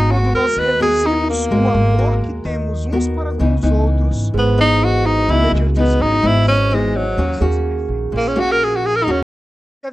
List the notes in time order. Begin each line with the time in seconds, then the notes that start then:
Already playing: G#1 G#3 B3 D#4 F#4 A#4
0.11 F#4
0.33 D#2 A#4
0.56 D#2 D#3 B4
0.80 B3 F#4 G#4 A#4
1.06 D#4
1.30 A#3
1.51 G#1 G#3 F#4 A#4
1.74 G#1
1.98 F#4 A#4
2.21 D#2
2.45 D#2 D#3
2.92 B3 F#4 A#4
3.39 C#2 C#3 E3 B3 D#4
3.63 C#2 E3 B3 D#4
4.11 G#1
4.34 G#1 G#2 G#4
4.38 B3
4.58 E3 B3 D#4
4.85 F#4
5.05 D#4 F#4
5.28 C#2 C#3 E3 B3 D#4 E4
5.52 C#2 G#3
5.76 E3 B3 D#4
5.99 G#1 D#4
6.22 G#1 G#2 E3 B3 D#4
6.27 E4
6.48 C#4
6.70 E3 B3 D#4
6.75 G#3
6.96 F#3
7.17 D#2 D#3 A#3 C#4 F#4
7.41 D#2 A#3 C#4 F#4 G#4
7.88 A#1
8.12 A#1 A#2
8.17 A#3
8.28 C#4
8.36 A#3 C#4 F#4
8.40 F#4
8.52 A#4
8.64 G#4
8.76 F#4
8.86 G#4
8.96 A#4
9.04 D#2 D#3 A#3 D#4
9.08 C#4 F#4